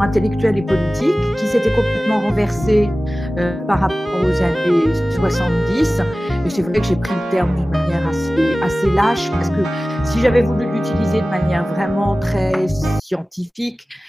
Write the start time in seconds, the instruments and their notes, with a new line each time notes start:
0.00 tine electric piano D#3 G#3, french horn section G#3 C4 G#4
0.04 fingered electric bass G#1, tine electric piano C4 G5
0.68 fingered electric bass G1, alto saxophone D#4, celesta C5
1.01 alto saxophone G#4
1.18 fingered electric bass A#1
1.34 alto saxophone C5
1.50 muted fingered electric bass stroke
1.67 fingered electric bass G#1
2.30 fingered electric bass A#1, alto saxophone F4
2.56 french horn section C3 A#3 D#4, tine electric piano D#3 A#3
2.61 fingered electric bass C2, tine electric piano C4 F#4
2.70 tine electric piano G4
3.26 fingered electric bass A#1
3.74 fingered electric bass C#2
3.89 alto saxophone G4
4.05 alto saxophone G#4, muted fingered electric bass stroke
4.22 fingered electric bass C2, alto saxophone A#4
4.51 tine electric piano D#3 A#3 C4 G4, alto saxophone C5
4.70 alto saxophone G#4
4.85 fingered electric bass G#1, alto saxophone A#4
5.13 fingered electric bass A#1, tine electric piano F3 A#3 C#4, french horn section G#3 C#4
5.18 alto saxophone G#4, tine electric piano G#4
5.34 alto saxophone C5
5.49 alto saxophone A#4
5.81 fingered electric bass G#1
6.14 alto saxophone G#4
6.29 fingered electric bass C2, alto saxophone F4
6.60 muted fingered electric bass stroke
6.76 fingered electric bass A#1, horn section A#3 C#4 F4
7.08 horn section A#3 C#4 F4
7.42 fingered electric bass C#2
7.69 tine electric piano D#3 A#3, french horn section D#3 G4
7.73 fingered electric bass D#2, tine electric piano C#4 G4, alto saxophone D#5
7.90 alto saxophone C5
8.06 alto saxophone A#4
8.37 alto saxophone C5
8.54 alto saxophone A#4
8.70 muted fingered electric bass stroke
8.85 fingered electric bass C#2, alto saxophone G#4
9.02 alto saxophone G4
9.17 alto saxophone F4, muted fingered electric bass stroke
9.31 fingered electric bass F2, tine electric piano D#3 A#3 C#4 G4, horn section C#4 D#4 G4
9.49 alto saxophone D#4
9.64 horn section C#4 D#4 G4
9.99 fingered electric bass C#2
10.24 tine electric piano D#3 G3 A#3
10.28 fingered electric bass D#2, horn section C#4 D#4 G4, french horn section C#4 G4 D#5, tine electric piano C#4 G4
10.60 celesta A#4
10.94 fingered electric bass F2
11.41 fingered electric bass D#2
11.89 muted fingered electric bass stroke
12.05 fingered electric bass G#1
12.22 fingered electric bass A#1
12.69 fingered electric bass G1
12.81 fingered electric bass G#1, tine electric piano D#3 G#3 A#3, french horn section G#3 G#4 C5, horn section C4 D#4 G4
12.86 tine electric piano C4 G5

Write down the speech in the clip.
intellectuelle et politique qui s'était complètement renversée euh, par rapport aux années 70. Et c'est vrai que j'ai pris le terme d'une manière assez, assez lâche, parce que si j'avais voulu l'utiliser de manière vraiment très scientifique,